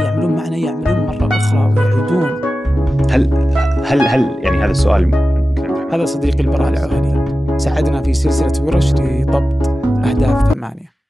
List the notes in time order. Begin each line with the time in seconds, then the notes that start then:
Already playing: G#2 D#5
0.17 B3 D#4 G#4
0.29 B3 D#4 G#4
0.63 B3 D#4 G#4
0.85 G#2 D#5
0.97 B3 D#4 G#4
1.07 G#2
1.19 G#2 B3 D#4 G#4
1.31 F#5
1.53 B3 D#4 G#4
1.77 B4
1.83 B4
1.92 B4
1.97 B3 D#4 G#4 B4
2.07 B3 D#4 G#4 B4
2.14 B4
2.21 B4
2.30 B4
2.43 B3 D#4 G#4 C#5
2.65 C#2
2.77 C#4 E4 G#4
2.87 C#3
2.99 C#2 C#4 E4 G#4
3.31 C#4 E4 G#4
3.55 E5
3.77 C#4 E4 G#4
3.89 C#4 E4 G#4
4.00 G#5
4.22 C#4 E4 G#4
4.44 C#2 C#5
4.56 C#4 E4 G#4
4.67 C#3
4.78 C#2 C#4 E4 G#4
5.12 C#4 E4 G#4 D#5
5.57 C#4 E4 G#4
5.68 C#4 E4 F#4
6.02 C#4 E4 G#4
6.24 C#2
6.47 C#4 E4 G#4
6.59 C#4 E4 G#4
6.91 C#2 C#4 E4 G#4
7.14 C#4 E4 G#4
7.26 C#2
7.48 C#4 E4 G#4
7.81 C#4 E4 G#4
8.03 C#2
8.26 C#4 E4 G#4
8.37 C#4 E4 G#4
8.71 C#2 C#4 E4 G#4
8.94 C#4 E4 G#4
9.05 C#2
9.28 C#4 E4 A#4
9.60 C#4 E4 G#4
9.83 G#1 B3
10.05 B3 D#4 G#4
10.17 G#1 B3 D#4 G#4
10.28 C#4
10.40 G#1
10.50 B3 D#4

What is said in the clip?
يعملون معنا يعملون مرة أخرى ويعيدون. هل هل هل يعني هذا السؤال يمكن عبد الرحمن هذا صديقي البراء ك- ساعدنا في سلسلة ورش لضبط حتى أهداف ثمانية.